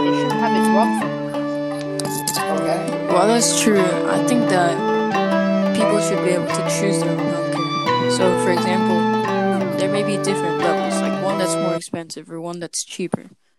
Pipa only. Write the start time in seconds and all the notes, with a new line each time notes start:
0.00 B4
0.31 A4
0.39 A4
0.47 A4
0.57 A4
0.64 A4
0.84 E4
1.01 D4
1.34 D4
2.36 G4
2.92 D4
3.10 E4
3.42 D4
3.80 E4
3.94 D4
4.13 D4
4.19 D4
4.27 D4
4.35 D4
4.42 D4
4.47 D4
4.57 D4
4.61 D4
4.69 D4
4.78 D4
4.88 D4
4.94 D4
4.99 D4
5.15 G4
5.32 E4
5.66 D4
5.80 E4
6.17 D4
6.51 E4
6.66 D4
7.02 D4
7.18 D4
7.86 B4
8.21 A4
8.57 A4
8.65 A4
8.73 A4
8.80 A4
8.90 A4
8.98 A4
9.13 A4
9.28 G4
9.61 D4
10.27 A4
10.63 G4
10.69 G4
10.77 G4
10.84 G4
10.92 G4
10.96 G4
11.05 G4
11.13 G4
11.29 E4